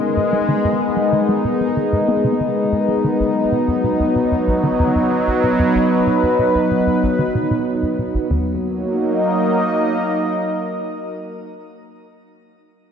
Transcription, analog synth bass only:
0.17 0.27 G#2 medium
0.33 0.40 G#3 medium
0.48 0.59 D#3 medium
0.64 0.69 G#2 medium
0.97 1.07 G#3 medium
1.12 1.20 D#3 medium
1.29 1.36 G#3 medium
1.45 1.52 B2 medium
1.61 1.68 G#3 medium
1.77 1.84 D#3 medium
1.93 1.99 G#2 medium
2.08 2.15 B3 medium
2.24 2.28 C#3 loud
2.40 2.44 D#3 medium
2.72 2.83 G#2 medium
2.88 2.95 G#3 medium
3.04 3.15 D#3 medium
3.20 3.24 B1 medium
3.52 3.63 B2 medium
3.68 3.75 F#2 medium
3.84 3.91 B2 medium
4.00 4.07 D#2 medium
4.16 4.23 B2 medium
4.32 4.39 F#2 medium
4.47 4.54 B1 medium
4.63 4.70 D#3 loud
4.79 4.84 F2 medium
4.95 5.00 F#2 medium
5.27 5.38 B1 medium
5.43 5.50 B2 medium
5.59 5.70 F#2 medium
5.75 5.79 B1 medium
6.07 6.18 B2 medium
6.23 6.30 F#2 medium
6.39 6.46 B2 medium
6.55 6.62 D#2 medium
6.71 6.78 B2 medium
6.87 6.94 F#2 medium
7.03 7.10 B1 medium
7.19 7.26 D#3 medium
7.35 7.42 B2 medium
7.51 7.58 B2 medium
7.82 7.87 F#2 medium
7.99 8.03 B2 medium
8.14 8.19 B1 medium
8.30 8.60 D#2 medium

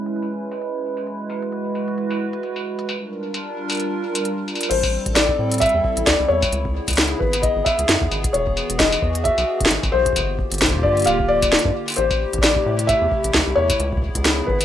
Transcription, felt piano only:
4.69 5.17 C5 loud
5.15 5.62 D5 loud
5.60 6.08 E5 loud
6.06 6.30 D5 loud
6.28 7.23 C#5 loud
7.19 7.43 B4 medium
7.42 7.66 D#5 loud
7.65 8.08 E5 medium
8.33 8.80 C#5 medium
8.78 9.26 D#5 medium
9.24 9.95 E5 loud
9.92 10.86 C5 loud
10.83 11.07 D5 loud
11.06 11.30 F5 loud
11.28 11.71 D5 loud
11.96 12.44 C5 loud
12.42 12.89 D5 loud
12.87 13.58 E5 loud
13.55 14.50 C#5 loud
14.46 14.64 B4 medium

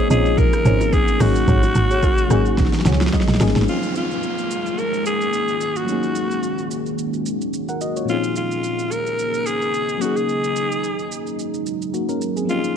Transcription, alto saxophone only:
0.00 0.10 G#4 loud
0.11 0.40 G#4 loud
0.38 0.95 A#4 loud
0.93 1.22 G#4 loud
1.21 3.13 F#4 loud
3.69 3.94 F4 medium
3.97 4.81 F4 medium
4.79 5.06 A#4 loud
5.07 5.79 G#4 loud
5.77 6.87 F#4 medium
8.09 8.35 F4 medium
8.37 8.93 F4 medium
8.92 9.48 A#4 loud
9.47 10.03 G#4 loud
10.02 10.18 F#4 medium
10.17 11.27 G#4 medium
12.50 12.75 F4 loud

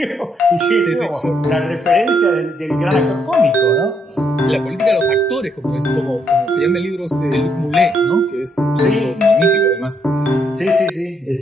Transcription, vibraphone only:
0.60 0.88 F4 soft
2.08 2.35 F4 soft
3.54 3.82 G4 medium
5.01 5.28 G4 soft
6.48 6.75 F4 soft
7.95 8.22 F4 soft
9.42 9.69 G4 medium

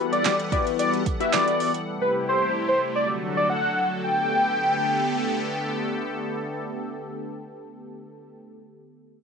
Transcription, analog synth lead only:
0.12 0.35 D5 medium
0.52 0.64 D5 medium
0.79 0.91 D5 medium
1.21 1.31 E5 medium
1.33 1.72 D5 medium
2.01 2.12 B4 medium
2.29 2.52 C5 medium
2.68 2.81 C5 medium
2.96 3.08 D5 medium
3.37 3.48 D5 medium
3.50 3.88 F#5 medium
4.04 5.62 G5 loud

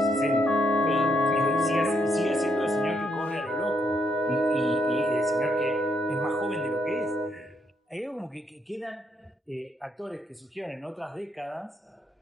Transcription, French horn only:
0.00 0.17 G#3 soft
0.15 0.50 C#4 soft
0.48 0.84 G#3 soft
0.83 1.19 E3 soft
1.17 1.52 C#3 soft
1.50 1.88 E3 soft
1.86 2.26 G#3 soft
2.25 2.67 C#4 soft
2.66 3.09 G#3 soft
3.08 3.36 E3 soft
3.49 7.27 D#4 soft

